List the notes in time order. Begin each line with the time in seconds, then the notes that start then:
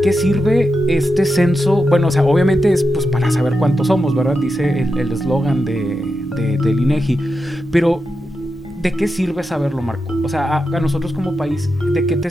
Already playing: F#2 G#4
0.17 C#3
0.46 G#4
0.74 F#4
1.03 G#4
1.31 C#3
1.59 G#4
1.87 C#3
2.15 G#4
2.43 F#4
2.71 G#4
2.99 B2
3.25 D#4
3.53 F#3
3.80 D#4
4.08 C#4
4.36 D#4
4.64 F#3
4.93 D#4
5.21 F#3
5.49 D#4
5.76 C#4
6.03 D#4
6.32 C#3
6.60 E4
6.90 G#3
7.19 E4
7.47 D#4
7.77 E4
8.06 G#3
8.35 E4
8.65 G#3
8.93 E4
9.23 D#4
9.52 E4
9.80 F#2
10.09 E4
10.37 C#3
10.66 E4
10.96 D#4
11.24 E4
11.51 G2
11.81 F4
12.09 D3